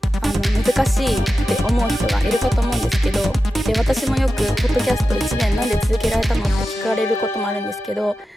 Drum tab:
CC |----------------|----------------|----------------|--------------x-|
HH |xxoxxxoxxxoxxxox|xxoxxxoxxxoxxxox|xxoxxxoxxxoxxxox|xxoxxxoxxxoxxx--|
CP |----x-------x---|----x-------x---|----x-------x---|----x-------x---|
BD |o---o---o---o---|o---o---o---o---|o---o---o---o---|o---o---o---o-o-|

CC |----------------|
HH |----------------|
CP |----------------|
BD |----------------|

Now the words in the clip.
あの難しいって思う人がいるかと思うんですけどで私もよくポッドキャスト1年なんで続けられたのって聞かれることもあるんですけど